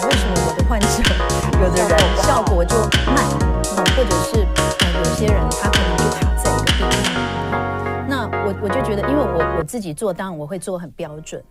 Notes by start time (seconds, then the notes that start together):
Already playing: F#4 G#4 A#4 A#5
0.02 F#4 G#4 A#4 C#5 F5, closed hi-hat
0.12 kick, clap, closed hi-hat
0.26 G#5
0.36 C#2 F#4 G#4 A#4 C#5 F5, open hi-hat
0.49 closed hi-hat
0.59 kick, closed hi-hat
0.82 C#2 F#4 G#4 A#4 C#5 F5, clap, open hi-hat
0.96 closed hi-hat
1.06 kick, clap, closed hi-hat
1.20 F4 G#4 B4 C#5 D#5
1.30 C#2 D#4, open hi-hat
1.43 C#2 C#5, closed hi-hat
1.53 C#2 F4 G#4 B4 C#5 D#5, kick, closed hi-hat
1.66 G#1
1.76 open hi-hat
1.90 F4 G#4 B4 C#5 D#5, kick, closed hi-hat
1.99 kick, clap, closed hi-hat
2.23 G#1 F4 G#4 B4 C#5 D#5 B5, open hi-hat
2.37 closed hi-hat
2.47 kick, closed hi-hat
2.70 C#2 F4 G#4 B4 C#5 D#5, open hi-hat
2.84 closed hi-hat
2.93 B1, kick, clap, closed hi-hat
3.07 C#2 F4 G#4 B4 C#5 D#5
3.17 open hi-hat
3.31 closed hi-hat
3.41 D#2 D#4 F#4 A#4 C#5 D#5, kick, closed hi-hat
3.54 A#1
3.60 F#5, open hi-hat
3.77 D#4 F#4 A#4 C#5 D#5, closed hi-hat
3.87 kick, clap, closed hi-hat
4.11 A#1 D#4 F#4 A#4 C#5 D#5, open hi-hat
4.24 A#5, closed hi-hat
4.34 kick, closed hi-hat
4.57 C#2 D#4 F#4 A#4 C#5 D#5, clap, open hi-hat
4.71 closed hi-hat
4.81 kick, clap, closed hi-hat
4.95 D#4 F#4 A#4 C#5 D#5
5.05 D#2, open hi-hat
5.18 D#2, closed hi-hat
5.28 G#1 B3 F#4 G#4 A#4 B4 D#5, kick, closed hi-hat
5.41 D#2 G#4
5.51 open hi-hat
5.65 F#4 G#4 A#4 B4 D#5, kick, closed hi-hat
5.74 kick, clap, closed hi-hat
5.98 D#2 F#4 G#4 A#4 B4 D#5, open hi-hat
6.12 closed hi-hat
6.22 kick, closed hi-hat
6.45 G#1 F#4 G#4 A#4 B4 D#5, open hi-hat
6.59 closed hi-hat
6.68 kick, clap, closed hi-hat
6.82 F#4 G#4 A#4 B4 D#5
6.92 B1, clap, open hi-hat
7.05 clap, closed hi-hat
7.16 F#1 F#4 G#4 A#4 C#5 F5 F6
7.30 A#4 F5
7.52 F#4 G#4 A#4 C#5 F5
7.86 F#4 G#4 A#4 C#5 F5
7.90 G#5
8.33 F#4 G#4 A#4 C#5 F5
8.70 F4 G#4 B4 C#5 D#5
8.79 C#2 F4
9.03 F4 G#4 B4 C#5 D#5
9.40 F4 G#4 B4 C#5 D#5